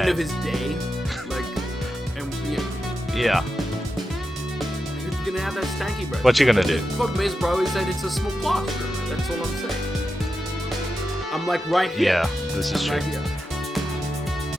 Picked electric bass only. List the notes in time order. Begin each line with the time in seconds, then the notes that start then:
0.04 B1
0.29 B1
0.54 B1
0.80 B1
1.05 B1
1.31 B1
1.56 B1
1.82 B1
2.07 B1
2.32 B1
2.58 B1
2.83 B1
3.09 A1
3.34 A1
3.60 A1
3.85 A1
4.10 D2
4.36 D2
4.61 D2
4.87 D2
5.12 D2
5.37 D2
5.63 D2
5.88 D2
6.14 D2
6.39 D2
6.65 D2
6.90 D2
7.15 D2
7.41 D2
7.66 D2
7.92 D2
8.17 G1
8.42 G1
8.68 G1
8.93 G1
9.19 G1
9.44 G1
9.70 G1
9.95 G1
10.20 G1
10.46 G1
10.71 G1
10.97 G1
12.24 D2
12.49 D2
12.75 D2
13.00 D2
13.26 D2
13.51 D2
13.76 D2
14.02 D2
14.27 D2
14.53 D2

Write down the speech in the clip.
end of his day, like, and yeah, Yeah, you're gonna have that stanky breath. What you gonna But do? The problem is, bro, is that it's a small classroom. That's all I'm saying. I'm like right here. yeah. This is I'm true. right here.